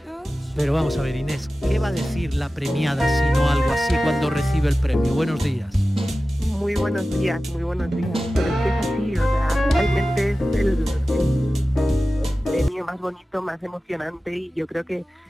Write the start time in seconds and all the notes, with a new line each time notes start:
0.25 C2, open hi-hat
0.59 closed hi-hat
0.80 G3 C4 F4 A#4 D#5, kick, open hi-hat
0.94 G1, open hi-hat
1.29 C#2, cross-stick, closed hi-hat
1.50 open hi-hat
1.61 C2 G3 C4 F4 A#4 D#5, open hi-hat
1.96 snare, closed hi-hat
2.18 kick
2.31 D#2, open hi-hat
2.65 F3 A#3 D#4 G#4 C#5, cross-stick, closed hi-hat
2.87 open hi-hat
2.99 C2 A#3 C4 D#4 G4 A#4 C5, open hi-hat
3.33 C4 C5, closed hi-hat
3.56 open hi-hat
3.68 D#2 A#3 A#4, open hi-hat
3.90 A#3 A#4, kick, ride
4.03 A#3 C4 D#4 G4 C5
4.24 G3 G4
4.37 C2, open hi-hat
4.71 closed hi-hat
4.93 G#3 A#3 C#4 F4 A#4
5.05 D#2, open hi-hat
5.39 G2, cross-stick, closed hi-hat
5.74 G2, open hi-hat
5.96 snare
6.08 C#2, closed hi-hat
6.29 open hi-hat
6.42 D#2, open hi-hat
6.75 G2 A#3 C4 D#4 G4 C5, cross-stick, closed hi-hat
6.98 open hi-hat
7.10 C2 A#3 C4 D#4 G4 C5, open hi-hat
7.44 closed hi-hat
7.79 D#2, high tom
7.92 high tom
8.02 floor tom
8.14 snare
8.35 C#4 D#4 G4 A#4 D#5, kick, crash
8.47 C2 A#3 A#4
8.81 A#1 A#3 C4 D#4 G4 C5, closed hi-hat
9.15 G1 C4, open hi-hat
9.19 C5
9.49 C#4, cross-stick, closed hi-hat
9.54 C#5
9.71 C#2 F5, kick, ride
9.75 F4
9.85 C2
10.17 closed hi-hat
10.40 B1 A#3 C4 D#4 G4 C5
10.53 G1, open hi-hat
10.86 C#2, cross-stick, closed hi-hat
11.07 A#3 C4 D#4 G4 C5, open hi-hat
11.20 C2, open hi-hat
11.55 closed hi-hat
11.75 C#4 D#4 G4 A#4 D#5, open hi-hat
11.89 G1, open hi-hat
12.24 cross-stick, closed hi-hat
12.45 C#4 D#4 G4 A#4 D#5, muted upright bass stroke, open hi-hat
12.58 C2, open hi-hat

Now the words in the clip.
Pero vamos a ver, Inés, ¿qué va a decir la premiada si no algo así cuando recibe el premio? Buenos días. Muy buenos días, muy buenos días. Pero es que es así, o sea, realmente es el, el, premio más bonito, más emocionante y yo creo que